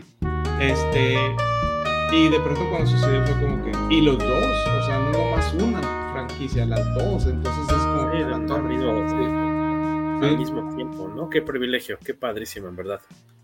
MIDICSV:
0, 0, Header, 1, 4, 480
1, 0, Start_track
1, 0, Key_signature, -6, "minor"
1, 0, Tempo, 467654
1, 232, Time_signature, 4, 2, 24, 8
1, 13671, End_track
2, 0, Start_track
2, 0, Title_t, "Trumpet"
2, 0, Program_c, 0, 56
2, 250, Note_on_c, 0, 66, 82
2, 479, Note_on_c, 0, 68, 86
2, 495, Note_off_c, 0, 66, 0
2, 707, Note_off_c, 0, 68, 0
2, 714, Note_on_c, 0, 70, 90
2, 1158, Note_off_c, 0, 70, 0
2, 1182, Note_on_c, 0, 74, 91
2, 1292, Note_off_c, 0, 74, 0
2, 1418, Note_on_c, 0, 74, 115
2, 1869, Note_off_c, 0, 74, 0
2, 1896, Note_on_c, 0, 75, 111
2, 2347, Note_off_c, 0, 75, 0
2, 2370, Note_on_c, 0, 71, 93
2, 2618, Note_on_c, 0, 70, 96
2, 2634, Note_off_c, 0, 71, 0
2, 2862, Note_off_c, 0, 70, 0
2, 2866, Note_on_c, 0, 66, 85
2, 3782, Note_off_c, 0, 66, 0
2, 4315, Note_on_c, 0, 75, 110
2, 5031, Note_on_c, 0, 74, 90
2, 5047, Note_off_c, 0, 75, 0
2, 5268, Note_on_c, 0, 70, 96
2, 5283, Note_off_c, 0, 74, 0
2, 5503, Note_off_c, 0, 70, 0
2, 5508, Note_on_c, 0, 68, 89
2, 5614, Note_off_c, 0, 68, 0
2, 5767, Note_on_c, 0, 66, 81
2, 6430, Note_off_c, 0, 66, 0
2, 7898, Note_on_c, 0, 63, 88
2, 11805, Note_off_c, 0, 63, 0
2, 13671, End_track
3, 0, Start_track
3, 0, Title_t, "Cuban tres"
3, 0, Program_c, 1, 25
3, 461, Note_on_c, 1, 66, 74
3, 699, Note_off_c, 1, 66, 0
3, 709, Note_on_c, 1, 75, 65
3, 943, Note_off_c, 1, 75, 0
3, 947, Note_on_c, 1, 70, 70
3, 1414, Note_off_c, 1, 70, 0
3, 1424, Note_on_c, 1, 74, 73
3, 1892, Note_off_c, 1, 74, 0
3, 1903, Note_on_c, 1, 66, 71
3, 2138, Note_off_c, 1, 66, 0
3, 2143, Note_on_c, 1, 63, 79
3, 2610, Note_off_c, 1, 63, 0
3, 2621, Note_on_c, 1, 66, 64
3, 3088, Note_off_c, 1, 66, 0
3, 3106, Note_on_c, 1, 75, 73
3, 3338, Note_off_c, 1, 75, 0
3, 3349, Note_on_c, 1, 66, 82
3, 3811, Note_off_c, 1, 66, 0
3, 3832, Note_on_c, 1, 63, 83
3, 4292, Note_off_c, 1, 63, 0
3, 4310, Note_on_c, 1, 68, 73
3, 4538, Note_off_c, 1, 68, 0
3, 4548, Note_on_c, 1, 75, 72
3, 4777, Note_off_c, 1, 75, 0
3, 4780, Note_on_c, 1, 70, 76
3, 5244, Note_off_c, 1, 70, 0
3, 5269, Note_on_c, 1, 74, 78
3, 5729, Note_off_c, 1, 74, 0
3, 5740, Note_on_c, 1, 66, 71
3, 5971, Note_off_c, 1, 66, 0
3, 5980, Note_on_c, 1, 63, 83
3, 6443, Note_off_c, 1, 63, 0
3, 6458, Note_on_c, 1, 66, 74
3, 6922, Note_off_c, 1, 66, 0
3, 6942, Note_on_c, 1, 75, 71
3, 7171, Note_off_c, 1, 75, 0
3, 7176, Note_on_c, 1, 66, 76
3, 7641, Note_off_c, 1, 66, 0
3, 7648, Note_on_c, 1, 63, 76
3, 7876, Note_off_c, 1, 63, 0
3, 7888, Note_on_c, 1, 63, 92
3, 7894, Note_on_c, 1, 70, 83
3, 7899, Note_on_c, 1, 75, 102
3, 11795, Note_off_c, 1, 63, 0
3, 11801, Note_off_c, 1, 70, 0
3, 11805, Note_off_c, 1, 75, 0
3, 13671, End_track
4, 0, Start_track
4, 0, Title_t, "Upright bass"
4, 0, Program_c, 2, 32
4, 226, Note_on_c, 2, 39, 99
4, 907, Note_off_c, 2, 39, 0
4, 946, Note_on_c, 2, 34, 83
4, 1626, Note_off_c, 2, 34, 0
4, 1669, Note_on_c, 2, 39, 90
4, 2801, Note_off_c, 2, 39, 0
4, 2863, Note_on_c, 2, 35, 92
4, 3541, Note_off_c, 2, 35, 0
4, 3585, Note_on_c, 2, 32, 91
4, 4715, Note_off_c, 2, 32, 0
4, 4785, Note_on_c, 2, 34, 88
4, 5459, Note_off_c, 2, 34, 0
4, 5505, Note_on_c, 2, 39, 95
4, 6634, Note_off_c, 2, 39, 0
4, 6693, Note_on_c, 2, 34, 93
4, 7373, Note_off_c, 2, 34, 0
4, 7415, Note_on_c, 2, 39, 91
4, 7839, Note_off_c, 2, 39, 0
4, 7894, Note_on_c, 2, 39, 98
4, 11801, Note_off_c, 2, 39, 0
4, 13671, End_track
0, 0, End_of_file